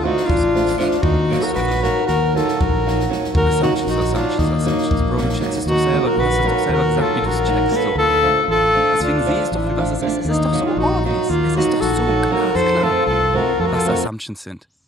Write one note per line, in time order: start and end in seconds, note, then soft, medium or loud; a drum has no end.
0.03 0.21 F3 medium
0.03 0.21 A3 medium
0.03 0.21 D4 soft
0.03 0.29 D#4 medium
0.03 0.21 F4 medium
0.03 0.27 F#4 medium
0.17 snare soft
0.26 0.74 A1 medium
0.26 0.76 D4 medium
0.26 0.77 F4 loud
0.26 kick medium
0.55 0.71 F3 medium
0.55 0.71 A3 medium
0.55 0.72 D4 medium
0.55 0.72 F4 medium
0.55 snare soft
0.67 snare soft
0.78 0.95 F3 medium
0.78 0.95 A3 medium
0.78 1.01 D4 medium
0.78 0.96 D4 medium
0.78 1.03 F4 medium
0.78 0.96 F4 medium
0.78 snare soft
0.91 snare soft
1.02 1.35 D#2 loud
1.02 1.40 D#4 medium
1.02 1.42 F#4 loud
1.02 kick loud
1.30 1.47 F#3 medium
1.30 1.48 A#3 medium
1.30 1.48 D#4 medium
1.30 1.48 F#4 medium
1.30 snare soft
1.40 1.52 F#4 medium
1.40 1.44 A4 medium
1.40 1.57 A#4 medium
1.40 1.45 B4 medium
1.53 1.88 A#1 medium
1.53 1.80 F#4 medium
1.53 1.85 B4 loud
1.53 snare soft
1.70 snare soft
1.81 2.00 F#3 medium
1.81 2.00 A#3 medium
1.81 2.00 D#4 medium
1.81 2.04 F#4 medium
1.81 2.00 F#4 medium
1.81 2.07 A#4 medium
1.81 snare soft
2.05 2.40 D#2 medium
2.05 2.33 F#4 medium
2.05 2.34 A#4 loud
2.05 snare soft
2.34 2.52 F#3 medium
2.34 2.52 A#3 soft
2.34 2.52 D#4 medium
2.34 2.58 F4 medium
2.34 2.53 F#4 medium
2.34 2.63 A4 medium
2.34 snare soft
2.48 snare soft
2.58 3.06 A#1 loud
2.58 3.10 F#4 medium
2.58 3.11 A#4 loud
2.58 kick medium
2.86 3.03 F#3 medium
2.86 3.03 A#3 soft
2.86 3.03 D#4 medium
2.86 3.03 F#4 medium
2.86 snare soft
3.00 snare soft
3.10 3.26 F#3 medium
3.10 3.26 A#3 soft
3.10 3.27 D#4 medium
3.10 3.27 F#4 medium
3.10 snare soft
3.24 snare soft
3.35 3.67 D#2 medium
3.35 3.61 F#4 medium
3.35 3.62 A#4 loud
3.35 kick loud
3.49 snare soft
3.61 3.78 F#3 medium
3.61 3.78 A#3 soft
3.61 3.79 D#4 medium
3.61 3.74 D#4 medium
3.61 3.79 F#4 medium
3.61 3.74 F#4 medium
3.61 snare soft
3.75 snare soft
3.86 4.18 A#1 medium
3.86 4.13 D#4 medium
3.86 4.14 F#4 medium
3.86 snare soft
4.00 snare soft
4.12 4.30 F#3 medium
4.12 4.31 A#3 soft
4.12 4.38 D4 medium
4.12 4.31 D#4 medium
4.12 4.40 F4 medium
4.12 4.31 F#4 medium
4.12 snare soft
4.38 4.71 D#2 medium
4.38 5.41 A#3 medium
4.38 5.41 D#4 medium
4.38 kick medium
4.38 snare soft
4.65 4.83 F#3 medium
4.65 4.83 A#3 soft
4.65 4.83 D#4 soft
4.65 4.83 F#4 medium
4.65 snare soft
4.78 snare soft
4.91 5.36 A#1 medium
4.91 kick medium
5.17 5.33 F#3 medium
5.17 5.34 A#3 soft
5.17 5.34 D#4 medium
5.17 5.34 F#4 medium
5.17 snare soft
5.29 snare soft
5.41 5.57 F#3 medium
5.41 5.58 A#3 medium
5.41 5.58 D#4 medium
5.41 5.58 F#4 medium
5.41 snare soft
5.53 snare soft
5.66 5.97 D#2 medium
5.66 6.03 D#4 medium
5.66 6.08 F#4 loud
5.93 6.09 F#3 medium
5.93 6.09 A#3 medium
5.93 6.10 D#4 soft
5.93 6.10 F#4 medium
6.07 6.16 F#4 medium
6.07 6.21 A#4 medium
6.17 6.49 A#1 medium
6.17 6.46 F#4 medium
6.17 6.49 B4 loud
6.44 6.61 F#3 medium
6.44 6.61 A#3 soft
6.44 6.62 D#4 soft
6.44 6.62 F#4 medium
6.44 6.71 F#4 medium
6.44 6.71 A#4 medium
6.69 7.01 D#2 medium
6.69 6.98 F#4 medium
6.69 7.03 A#4 loud
6.97 7.14 F#3 medium
6.97 7.14 A#3 medium
6.97 7.14 D#4 soft
6.97 7.15 F#4 medium
7.01 7.24 F4 medium
7.01 7.27 A4 medium
7.22 7.66 A#1 medium
7.22 7.73 F#4 medium
7.22 7.78 A#4 loud
7.47 7.64 F#3 soft
7.47 7.64 A#3 soft
7.47 7.64 D#4 soft
7.47 7.64 F#4 medium
7.71 7.87 F#3 medium
7.71 7.88 A#3 medium
7.71 7.88 D#4 soft
7.71 7.88 F#4 medium
7.71 7.97 A4 medium
7.76 7.98 B4 medium
7.95 8.27 D2 loud
7.95 8.46 F4 medium
7.95 8.46 A4 loud
8.22 8.39 F3 medium
8.22 8.40 A3 medium
8.22 8.40 D4 medium
8.22 8.40 F4 medium
8.48 8.79 A1 medium
8.48 8.98 F4 medium
8.48 8.98 A4 loud
8.74 8.91 F3 medium
8.74 8.92 A3 soft
8.74 8.92 D4 medium
8.74 8.92 F4 medium
9.00 9.31 D2 medium
9.00 9.50 D4 medium
9.00 9.50 F4 medium
9.26 9.43 F3 medium
9.26 9.43 A3 medium
9.26 9.43 D4 medium
9.26 9.44 F4 medium
9.52 9.96 A1 medium
9.52 9.98 D4 medium
9.56 10.00 F4 medium
9.77 9.94 F3 medium
9.77 9.94 A3 medium
9.77 9.94 D4 medium
9.77 9.95 F4 medium
10.01 10.17 F3 medium
10.01 10.18 A3 medium
10.01 10.18 D4 medium
10.01 10.18 F4 medium
10.25 10.56 D#2 loud
10.25 10.63 A#3 medium
10.25 10.63 D#4 medium
10.53 10.69 F#3 medium
10.53 10.70 A#3 medium
10.53 10.70 D#4 medium
10.53 10.70 F#4 medium
10.66 10.77 D4 medium
10.66 10.80 F4 medium
10.77 11.08 A#1 medium
10.77 11.04 D#4 medium
10.77 11.05 F#4 loud
11.05 11.21 F#3 medium
11.05 11.22 A#3 soft
11.05 11.28 D#4 medium
11.05 11.22 D#4 medium
11.05 11.32 F#4 medium
11.05 11.22 F#4 medium
11.29 11.61 D#2 medium
11.29 11.57 A#3 medium
11.29 11.56 F4 loud
11.56 11.73 F#3 medium
11.56 11.73 A#3 soft
11.56 11.79 D#4 medium
11.56 11.74 D#4 medium
11.56 11.83 F#4 loud
11.56 11.74 F#4 medium
11.80 12.26 A#1 medium
11.80 12.30 F#4 medium
11.80 12.33 A4 loud
12.07 12.23 F#3 medium
12.07 12.24 A#3 soft
12.07 12.24 D#4 medium
12.07 12.24 F#4 medium
12.30 12.47 F#3 medium
12.30 12.47 A#3 medium
12.30 12.48 D#4 medium
12.30 12.55 F#4 medium
12.30 12.48 F#4 medium
12.30 12.57 A#4 loud
12.53 12.86 F2 loud
12.53 12.82 A4 medium
12.53 12.85 C5 loud
12.81 12.98 F3 medium
12.81 12.98 A3 medium
12.81 12.99 C4 medium
12.81 13.06 F4 medium
12.81 12.99 F4 medium
12.81 13.06 A4 loud
13.06 13.38 C2 medium
13.06 13.33 F4 medium
13.06 13.37 A4 loud
13.33 13.50 F3 medium
13.33 13.51 A3 medium
13.33 13.51 C4 soft
13.33 13.51 F4 medium
13.33 13.59 F#4 medium
13.33 13.62 A#4 medium
13.59 13.91 F2 medium
13.59 13.66 F4 medium
13.59 13.68 A4 medium
13.65 13.72 F#4 medium
13.65 13.76 A#4 medium
13.73 13.87 F4 medium
13.73 13.90 A4 medium
13.86 14.03 F3 medium
13.86 14.03 A3 medium
13.86 14.03 C4 soft
13.86 14.03 F4 medium
13.86 14.03 F#4 medium
13.86 14.04 A#4 medium
14.04 14.07 A#4 medium